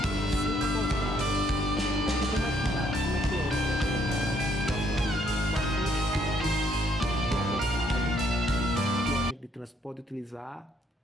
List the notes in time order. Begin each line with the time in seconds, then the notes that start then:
0.01 G1 G2 D3 G3 E5, kick, open hi-hat
0.32 B3, kick, open hi-hat
0.61 G1 G4, open hi-hat
0.90 G1 G2 D3 G3 D4, kick, open hi-hat
1.18 G1 B3 D5, open hi-hat
1.49 G1 G4, kick, open hi-hat
1.76 G1 D4 D5, snare
2.06 B1 G4, snare
2.23 snare
2.33 C1 C2 G2 C3 G5, kick, open hi-hat
2.65 A1 C3, kick, open hi-hat
2.93 C1 E4 A5, open hi-hat
3.22 C1 C2 G2 C3 G3, kick, open hi-hat
3.51 C1 C3 G5, open hi-hat
3.81 C1 E4 G5, kick, open hi-hat
4.09 A1 G3, open hi-hat
4.39 G1 E4, open hi-hat
4.66 G#1 G#2 D#3 G#3 G#5, kick, open hi-hat
4.97 C4 F5, kick, open hi-hat
5.26 G#1 G#4, open hi-hat
5.54 G#1 G#2 D#3 G#3 D#4 D#5, kick, open hi-hat
5.85 G#1 C4, open hi-hat
6.13 G#1 G#4, kick, open hi-hat
6.41 G#1 D#4 C5, open hi-hat
6.72 G#1 G#4, open hi-hat
7.00 A#1 A#2 F3 A#3 D5, kick, open hi-hat
7.31 G2 D4, kick, open hi-hat
7.59 A#1 A#4 F5, open hi-hat
7.88 A#1 A#2 F3 A#3 F4, kick, open hi-hat
8.18 A#1 D4 E5, open hi-hat
8.47 A#1 A#4, kick, open hi-hat
8.76 G2 F4 D5, open hi-hat
9.05 F1 A#4 D5, open hi-hat